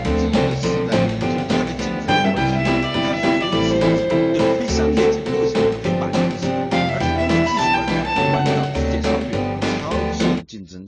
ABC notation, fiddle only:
X:1
M:4/4
L:1/8
Q:"Swing" 1/4=207
K:C
V:1 name="Fiddle"
z8 | z6 g e | g e2 d2 e2 d- | d c6 z |
z8 | z6 f e | g e e b a g2 a- | a ^f2 z4 z |
z8 |]